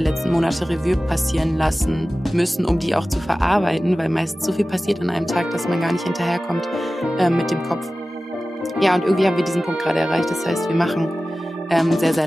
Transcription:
Already playing: A#3 C4
0.05 C2 C3 A#3 D#4 G4 A#4 C5 D#5, kick, closed hi-hat
0.34 D#2, closed hi-hat
0.50 D2 D#4 G4 C5, snare, closed hi-hat
0.78 closed hi-hat
0.93 C2 A#3 D#4 G4 B4, kick, closed hi-hat
1.00 C5
1.08 snare
1.22 closed hi-hat
1.37 D2, kick, snare, closed hi-hat
1.65 kick, closed hi-hat
1.80 D#2 D#3 F3 G3 C4 D#4 F4 C5, kick, closed hi-hat
2.09 C2, closed hi-hat
2.25 A2, snare, closed hi-hat
2.53 closed hi-hat
2.67 G2 G3 D#4 F4 D#5, kick, closed hi-hat
2.97 closed hi-hat
3.12 D#2 D5 A#5, kick, snare, closed hi-hat
3.40 D#5 C6, kick, closed hi-hat
3.55 F2 D#3 A3 D#4 G4 C5 D5
3.62 D5
4.42 A3 D#4 G4 D5
4.86 F4 D5
5.15 G4 D#5
5.29 A#2 A#3 D4 F4 A4 A#4 C5 D5 A5 C6
5.57 C4 D4 A4
5.64 A#3 D4 F4 A4 C5
6.00 A#4
6.15 D4 F4 A#4
6.51 F4 A4 C5
6.73 A#3 D4 F4 A4 D5
6.94 C5
7.02 C3 A#3 C4 D#4 G4 A#4 C5 G5
7.29 A#3 D#4 G4
7.38 A#3 C4 D#4 G4 B4
7.45 C5
8.33 F4 D5
8.61 D#4 C5
8.74 D#3 A#3 C4 D#4 F4 G4 C5 F5
9.10 A#3 D#4 F4 F#4 D#5
9.17 F4 G4 C5
9.63 F4 G4 A#4
10.18 A#3 D#4 F4 G4 C5
10.47 F3 A3 C4 D#4 F4 G4 A4 D5 A5
10.82 A3 D#4 F4 G4 C5
10.90 D5
11.78 C6, snare
11.90 A3 D#4 F4 G4 D5, snare
12.05 snare
12.13 snare

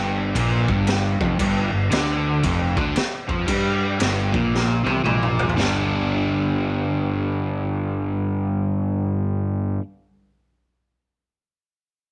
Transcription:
Already playing: G1 G2
0.35 A#1 A#2, kick, crash
0.68 G1 G2, kick
0.87 snare, crash
1.20 F1 F2, kick
1.39 G1 G2, kick, crash
1.73 G1 G2
1.91 D2 D3, snare, crash
2.43 F1 F2, kick, crash
2.77 D2 D3, kick
2.96 muted overdriven electric guitar stroke, muted fingered electric bass stroke, snare, crash
3.29 F2 F3, kick
3.47 G2 G3, kick, crash
3.99 G1 G2, snare, crash
4.33 A#1 A#2, kick
4.55 snare
4.84 C2 C3, high tom
5.04 A#1 A#2, mid tom
5.23 mid tom
5.39 floor tom
5.49 floor tom
5.55 G1 G2 D3 G3 B3
5.59 D4, snare

